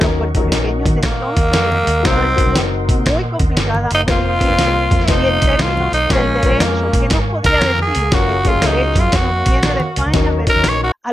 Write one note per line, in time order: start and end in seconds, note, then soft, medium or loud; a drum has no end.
0.01 0.31 D#2 loud
0.01 0.25 F#3 medium
0.01 0.25 C#4 medium
0.01 0.26 D#4 medium
0.01 4.04 A#4 medium
0.01 0.26 A#4 loud
0.01 4.03 D#5 medium
0.01 4.04 F#5 medium
0.01 2.03 C#6 medium
0.01 kick loud
0.01 snare loud
0.01 closed hi-hat medium
0.01 muted conga soft
0.34 0.39 F3 medium
0.34 1.00 C#4 medium
0.34 1.01 D#4 medium
0.34 1.01 A#4 medium
0.34 kick medium
0.34 closed hi-hat medium
0.34 muted conga soft
0.41 0.52 D#2 medium
0.41 1.03 F#3 medium
0.52 0.82 A#1 medium
0.52 snare medium
0.52 closed hi-hat medium
0.52 high conga medium
0.86 1.03 D#3 medium
0.86 kick medium
0.86 closed hi-hat medium
0.86 low conga medium
1.03 1.32 A#2 loud
1.03 2.08 A#3 loud
1.03 kick medium
1.03 snare loud
1.03 closed hi-hat medium
1.37 1.55 D#2 medium
1.37 kick medium
1.37 closed hi-hat medium
1.37 muted conga soft
1.53 1.84 F2 medium
1.53 snare loud
1.53 closed hi-hat medium
1.53 high conga medium
1.72 high conga medium
1.87 2.02 D#2 loud
1.87 closed hi-hat medium
2.03 2.34 C2 loud
2.03 2.28 F#3 medium
2.03 2.28 C4 medium
2.03 2.56 C4 loud
2.03 2.28 D#4 medium
2.03 2.29 A#4 medium
2.03 4.06 C6 medium
2.03 kick loud
2.03 snare loud
2.03 closed hi-hat medium
2.03 muted conga soft
2.36 3.02 F#3 medium
2.36 3.03 C4 medium
2.36 3.03 D#4 medium
2.36 3.03 A#4 medium
2.36 kick medium
2.36 closed hi-hat medium
2.36 muted conga soft
2.46 2.54 C2 loud
2.54 2.90 F#1 medium
2.54 snare loud
2.54 closed hi-hat medium
2.54 high conga medium
2.89 3.04 C3 medium
2.89 kick medium
2.89 closed hi-hat medium
3.06 3.35 A#2 medium
3.06 kick medium
3.06 snare loud
3.06 closed hi-hat medium
3.39 3.55 D#2 medium
3.39 kick medium
3.39 closed hi-hat medium
3.39 muted conga soft
3.39 low conga medium
3.57 3.86 G1 loud
3.57 snare loud
3.57 closed hi-hat medium
3.57 high conga medium
3.74 high conga medium
3.91 4.06 F#1 medium
3.91 4.01 D#4 loud
3.91 closed hi-hat medium
4.06 4.37 F1 loud
4.06 4.31 A#3 medium
4.06 4.31 C4 medium
4.06 4.31 F4 medium
4.06 5.09 A#4 medium
4.06 4.32 C5 medium
4.06 6.09 C5 medium
4.06 6.09 F5 medium
4.06 6.09 C6 medium
4.06 kick loud
4.06 snare loud
4.06 closed hi-hat medium
4.06 muted conga soft
4.11 5.06 F4 loud
4.40 5.05 A#3 medium
4.40 5.06 C4 medium
4.40 5.06 F4 medium
4.40 4.46 B4 medium
4.40 kick medium
4.40 closed hi-hat medium
4.40 muted conga soft
4.48 4.57 F1 medium
4.48 5.08 C5 medium
4.58 4.87 C2 medium
4.58 snare medium
4.58 closed hi-hat medium
4.58 high conga medium
4.91 5.06 F2 medium
4.91 kick medium
4.91 closed hi-hat medium
4.91 low conga medium
5.00 snare soft
5.05 5.37 F1 loud
5.05 5.96 A3 medium
5.05 5.96 C4 medium
5.05 5.12 E4 medium
5.05 kick medium
5.05 snare loud
5.05 closed hi-hat medium
5.09 5.63 D#4 loud
5.09 5.96 F4 medium
5.09 6.09 A4 medium
5.09 5.97 C5 medium
5.42 5.58 C2 medium
5.42 kick medium
5.42 closed hi-hat medium
5.42 muted conga soft
5.59 5.88 C2 medium
5.59 5.94 F4 loud
5.59 snare loud
5.59 closed hi-hat medium
5.59 high conga medium
5.77 high conga medium
5.92 6.07 B1 medium
5.92 6.14 D#4 loud
5.92 closed hi-hat medium
6.09 6.39 A#1 loud
6.09 6.33 G#3 medium
6.09 6.33 C#4 medium
6.09 6.63 C#4 medium
6.09 6.34 F4 medium
6.09 10.92 A#4 medium
6.09 6.34 A#4 medium
6.09 8.10 F5 medium
6.09 8.10 G#5 medium
6.09 10.10 C#6 medium
6.09 kick loud
6.09 snare loud
6.09 closed hi-hat medium
6.09 muted conga soft
6.43 7.08 G#3 medium
6.43 7.08 C#4 medium
6.43 7.09 F4 medium
6.43 7.09 A#4 medium
6.43 kick medium
6.43 closed hi-hat medium
6.43 muted conga soft
6.51 6.59 A#1 medium
6.60 6.89 F2 medium
6.60 7.12 A#3 medium
6.60 snare medium
6.60 closed hi-hat medium
6.60 high conga medium
6.93 7.11 A#2 medium
6.93 kick medium
6.93 closed hi-hat medium
7.10 7.40 G#2 medium
7.10 kick medium
7.10 snare loud
7.10 closed hi-hat medium
7.44 7.60 C#2 medium
7.44 7.77 A#4 loud
7.44 kick medium
7.44 closed hi-hat medium
7.44 muted conga soft
7.44 low conga medium
7.61 7.91 F2 loud
7.61 snare loud
7.61 closed hi-hat medium
7.61 high conga medium
7.79 8.15 G#4 medium
7.79 high conga medium
7.95 8.10 C#2 medium
7.95 closed hi-hat medium
8.12 8.41 F#1 loud
8.12 8.35 F#3 medium
8.12 8.36 C#4 medium
8.12 8.36 F4 medium
8.12 8.49 F#4 loud
8.12 8.36 A#4 medium
8.12 10.92 C#5 medium
8.12 10.12 F5 medium
8.12 kick loud
8.12 snare loud
8.12 closed hi-hat medium
8.12 muted conga soft
8.44 9.09 F#3 medium
8.44 9.10 C#4 medium
8.44 9.10 F4 medium
8.44 9.10 G#4 medium
8.44 kick medium
8.44 closed hi-hat medium
8.44 muted conga soft
8.48 8.68 F4 loud
8.55 8.62 F#1 medium
8.62 8.92 C#2 loud
8.62 snare loud
8.62 closed hi-hat medium
8.62 high conga medium
8.66 9.01 D#4 medium
8.96 9.11 F#2 medium
8.96 kick medium
8.96 closed hi-hat medium
8.96 low conga medium
9.00 9.17 F4 medium
9.12 9.42 F2 medium
9.12 9.98 F#4 medium
9.12 kick medium
9.12 snare loud
9.12 closed hi-hat medium
9.12 muted conga soft
9.46 9.76 A#1 medium
9.46 kick medium
9.46 closed hi-hat medium
9.46 muted conga medium
9.63 snare loud
9.63 closed hi-hat medium
9.63 high conga medium
9.80 high conga medium
9.96 10.04 C2 medium
9.96 closed hi-hat medium
10.06 10.14 C#2 medium
10.13 10.43 D#2 loud
10.13 10.37 F#3 medium
10.13 10.38 C#4 medium
10.13 10.38 D#4 medium
10.13 10.38 A#4 loud
10.13 10.92 D#5 medium
10.13 10.92 C#6 medium
10.13 kick loud
10.13 snare loud
10.13 closed hi-hat medium
10.13 muted conga soft
10.47 10.92 F#3 medium
10.47 10.92 C#4 medium
10.47 10.92 D#4 medium
10.47 10.92 A#4 medium
10.47 10.70 A#4 loud
10.47 kick medium
10.47 closed hi-hat medium
10.47 muted conga soft
10.56 10.63 D#2 medium
10.64 10.92 A#1 loud
10.64 snare loud
10.64 closed hi-hat medium
10.64 high conga medium
10.69 10.83 C#5 loud
10.84 10.92 F#4 loud